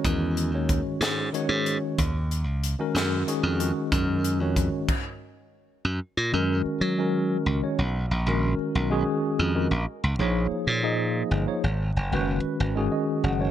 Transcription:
<<
  \new Staff \with { instrumentName = "Tine electric piano" } { \time 6/8 \key fis \major \tempo 4. = 62 << { r2. | r2. | r2. | r2. |
r2. | r2. | r2 dis''8 fis''8 | } \\ { <dis gis cis' fis' ais'>8. <dis gis cis' fis' cis''>4~ <dis gis cis' fis' cis''>16 <dis gis cis' fis' cis''>4 | r4 r16 <dis gis cis' fis' ais'>8. <dis gis cis' fis' gis'>8 <dis gis cis' fis' ais'>8 | <dis gis cis' fis' ais'>8. <dis gis cis' fis' cis''>8. r4. | r8. <dis gis cis' fis' ais'>4 <dis gis cis' fis' ais'>4 <dis gis cis' fis' cis''>16 |
r8. <dis gis cis' fis' ais'>4 <dis gis cis' fis' gis'>4 <dis gis cis' fis' ais'>16 | r8. <eis ais dis' gis' cis''>4 <eis ais dis' gis' dis''>4 <eis ais dis' gis' cis''>16 | r8. <dis gis cis' fis' b'>4 <dis gis cis' fis' gis'>4 <dis gis cis' fis' cis''>16 | } >> }
  \new Staff \with { instrumentName = "Slap bass" } { \clef bass \time 6/8 \key fis \major e,8. dis,8 r16 gis,8 r16 gis,8 r16 | dis,8. cis,8 r16 fis,8 r16 eis,8 r16 | fis,8. eis,8 r4. r16 | fis,16 r16 ais,16 fis,8 r16 fis4 cis,16 r16 |
b,,8 ais,,16 ais,,8 r16 b,,8 r8 eis,8 | ais,,16 r16 cis,16 ais,,8 r16 ais,4 g,,16 r16 | gis,,8 fis,,16 fis,,8 r16 gis,,8 r8 fis,,8 | }
  \new DrumStaff \with { instrumentName = "Drums" } \drummode { \time 6/8 <hh bd>8 hh8 <hh bd>8 <hh sn>8 hh8 hh8 | <hh bd>8 hh8 hh8 <hh sn>8 hh8 hh8 | <hh bd>8 hh8 <hh bd>8 <cymc bd>4. | r4. r4. |
r4. r4. | r4. r4. | r4. r4. | }
>>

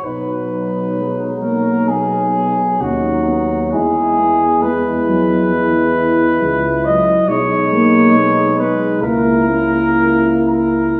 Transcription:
<<
  \new Staff \with { instrumentName = "Flugelhorn" } { \time 4/4 \key b \major \tempo 4 = 66 b'4. ais'8 gis'4 fis'4 | gis'4 b'2~ b'8 dis''8 | \key gis \minor cis''4. b'8 ais'4. ais'8 | }
  \new Staff \with { instrumentName = "French horn section" } { \time 4/4 \key b \major dis'2. dis'4 | e'4 e'2. | \key gis \minor dis'2 e'2 | }
  \new Staff \with { instrumentName = "Euphonium" } { \clef bass \time 4/4 \key b \major fis2. fis4 | gis4 gis2~ gis8 r8 | \key gis \minor gis2 ais2 | }
  \new Staff \with { instrumentName = "Euphonium" } { \clef bass \time 4/4 \key b \major fis4 gis8 ais8 b4 cis'8 b8 | gis8 b8 gis8 fis8 e4 gis8 fis8 | \key gis \minor gis8 ais8 b8 gis8 ais8 cis'4 r8 | }
  \new Staff \with { instrumentName = "Tuba" } { \clef bass \time 4/4 \key b \major b,,2. dis,4 | e,2. cis,8 r8 | \key gis \minor b,,2 cis,2 | }
>>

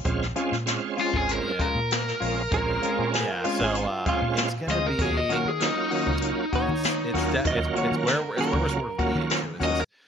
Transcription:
<<
  \new Staff \with { instrumentName = "Clean electric guitar" } { \time 4/4 \key bes \minor \tempo 4 = 97 r1 | bes'4 aes'16 f'8 aes'16 f'8 f'8. r8. | r2 r8 des''4. | ees''8 des''16 bes'8. bes'4.~ bes'16 r8. | }
  \new Staff \with { instrumentName = "Overdriven electric guitar" } { \time 4/4 \key bes \minor r4. f'16 aes'16 bes'8 bes'4.~ | bes'4. r2 ees''16 bes'16 | aes'16 ees''16 bes'16 aes'16 ees'2. | r2. r8 ees''16 bes'16 | }
  \new Staff \with { instrumentName = "Clean electric guitar" } { \time 4/4 \key bes \minor r8 <aes des' f'>8 r8 <aes des' f'>8 r8 <aes des' f'>8 r8 <aes des' f'>8 | r8 <aes des' f'>8 r8 <aes des' f'>8 r8 <aes des' f'>8 r8 <aes des' f'>8 | r8 <ees bes des' ges'>8 r8 <ees bes des' ges'>8 r8 <ees bes des' ges'>8 r8 <ees bes des' ges'>8 | r8 <ees bes des' ges'>8 r8 <ees bes des' ges'>8 r8 <ees bes des' ges'>8 r8 <ees bes des' ges'>8 | }
  \new Staff \with { instrumentName = "Tonewheel organ" } { \time 4/4 \key bes \minor <aes c' des' f'>8 <aes c' des' f'>8 <aes c' des' f'>4. r4 <aes c' des' f'>8 | <aes c' des' f'>4 r8 <aes c' des' f'>8 r8 <aes c' des' f'>8 r8 <aes c' des' f'>8 | <ges bes des' f'>8 <ges bes des' f'>8 <ges bes des' f'>4. r4 <ges bes des' f'>8 | <ges bes des' f'>4 r8 <ges bes des' f'>8 r8 <ges bes des' f'>8 r8 <ges bes des' f'>8 | }
  \new Staff \with { instrumentName = "Fingered electric bass" } { \clef bass \time 4/4 \key bes \minor bes,,8 r16 bes,8 r8 aes,,8 r8 bes,8. bes,,8 | bes,,8 r16 bes,8 r8 aes,,8 r8 bes,8. d,8 | ees,8 r16 ees8 r8 des,8 r8 ees8. ees,8 | ees,8 r16 ees8 r8 des,8 r8 ees8. ees,8 | }
  \new DrumStaff \with { instrumentName = "Drums" } \drummode { \time 4/4 <hh bd>16 sn16 hh16 sn16 <hh sn>8 hho16 bd16 hh8 <hh bd>8 <hh sn>16 sn16 hho8 | <hh bd>8 hh8 <hh sn>8 hho8 hh8 <hh bd>8 <hh sn>8 <hh sn>8 | <hh bd>8 hh8 <hh sn>8 hho16 bd16 hh8 <hh bd>8 <hh sn>8 <hho sn>8 | <hh bd>8 hh8 <hh sn>8 hho16 bd16 hh8 <hh bd>8 <hh sn>8 hho8 | }
>>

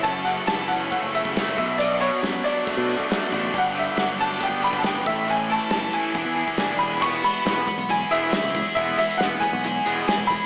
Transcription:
<<
  \new Staff \with { instrumentName = "Upright piano" } { \time 4/4 \key e \mixolydian \tempo 4 = 138 a''8 fis''8 a''8 fis''8 fis''8 e''4 e''8 | d''8 cis''4 d''2 r8 | fis''8 e''8 fis''8 a''8 g''8 b''16. a''32 g''8 e''8 | gis''8 a''8 a''8 gis''4. gis''8 b''8 |
cis'''8 b''4. gis''8 e''4. | e''8 e''8 fis''8 gis''4. gis''8 b''8 | }
  \new Staff \with { instrumentName = "Overdriven electric guitar" } { \time 4/4 \key e \mixolydian <fis a cis' a'>8 <a cis' a'>8 <fis a cis' a'>8 <fis a cis' a'>8 <fis a cis' a'>8 <fis a cis' a'>8 <fis a cis' a'>8 <fis b d' fis'>8 | <fis b d' fis'>8 <b d' fis'>8 <fis b d' fis'>8 <fis b d' fis'>8 <fis b d' fis'>8 <fis b d' fis'>8 <fis b d' fis'>8 <b d' fis'>8 | <b d' g'>8 <d' g'>8 <b d' g'>8 <b d' g'>8 <b d' g'>8 <b d' g'>8 <b d' g'>8 <e a cis' a'>8 | <e a cis' a'>8 <a cis' a'>8 <e a cis' a'>8 <e a cis' a'>8 <b d' gis'>8 <b d' gis'>8 <b d' gis'>8 <d' gis'>8 |
b4 b8 b8 e'8 gis'8 e'8 gis'8 | b4 b8 b8 e'8 gis'8 e'8 gis'8 | }
  \new Staff \with { instrumentName = "Overdriven electric guitar" } { \clef bass \time 4/4 \key e \mixolydian fis,8 cis8 e8 cis'8 a8 cis8 a8 b,8 | b,8 b,8 fis8 d'8 a8 b,8 a8 d'8 | g,8 d8 fis8 d'8 b8 d8 b8 a,8 | a,8 e4 e'8 e8 e8 d'8 gis'8 |
<e gis b>8 <e gis>8 <e gis b>8 <e gis>8 <e gis>8 <e gis b>8 <e gis>8 <e gis>8 | <e gis b>8 <e gis>8 <e gis b>8 <e gis>8 <e gis>8 <e gis b>8 <e gis>8 <e gis>8 | }
  \new Staff \with { instrumentName = "Picked electric bass" } { \clef bass \time 4/4 \key e \mixolydian fis,,4 fis,,4~ fis,,16 fis,,8 fis,,8 fis,,16 b,,8~ | b,,4 fis,8 r8. b,8 r8. a,,8 | g,,4 g,,4~ g,,16 g,,8 g,,8 g,,16 a,,8~ | a,,4 fis,,8 r8 e,,16 e,8 r16 fis,,8 e,,8 |
e,,8 r8 e,,8 r16 b,,8. e,,8 r16 cis,8 r16 | e,,8 r8 e,,8 r16 b,,8. e,,8 r16 e,,8 r16 | }
  \new DrumStaff \with { instrumentName = "Drums" } \drummode { \time 4/4 <hh bd>8 hh8 <hh sn>8 hh8 <hh bd>8 hh16 bd16 <hh sn>8 <hh bd>8 | hh8 hh8 <hh sn>8 hh8 <hh bd>8 hh16 bd16 <hh sn>8 <hh bd>8 | <hh bd>8 hh8 <hh sn>8 hh8 <hh bd>8 hh16 bd16 <hh sn>8 <hh bd>8 | hh8 hh8 <hh sn>8 hh8 <hh bd>8 hh16 bd16 <hh sn>8 <hh bd>8 |
<cymc bd>8 hh8 <hh sn>8 <hh bd>16 hh16 hh8 hh8 <hh sn>8 <hh bd>8 | <hh bd>8 hh16 hh16 <hh sn>8 <hh bd>8 hh8 hh8 <hh sn>8 <hh bd>8 | }
>>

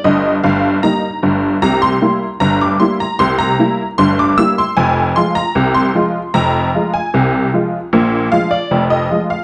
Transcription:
<<
  \new Staff \with { instrumentName = "Honky-tonk piano" } { \time 2/4 \key f \dorian \tempo 4 = 76 ees''8 f''8 bes''4 | bes''16 c'''8. bes''16 d'''16 c'''16 bes''16 | c'''16 bes''8. c'''16 d'''16 e'''16 c'''16 | aes''8 c'''16 bes''8 c'''8. |
bes''8. aes''8 r8. | r8 f''16 d''8 ees''8 f''16 | }
  \new Staff \with { instrumentName = "Honky-tonk piano" } { \clef bass \time 2/4 \key f \dorian <g,, g,>8 <g,, g,>8 <g bes ees'>8 <g,, g,>8 | <c, c>8 <g bes e'>8 <g,, g,>8 <g bes e'>8 | <c, c>8 <g bes e'>8 <g,, g,>8 <g bes e'>8 | <f,, f,>8 <f aes f'>8 <c, c>8 <f aes f'>8 |
<f,, f,>8 <f aes f'>8 <c, c>8 <f aes f'>8 | <bes,, bes,>8 <f aes f'>8 <f,, f,>8 <f aes f'>8 | }
>>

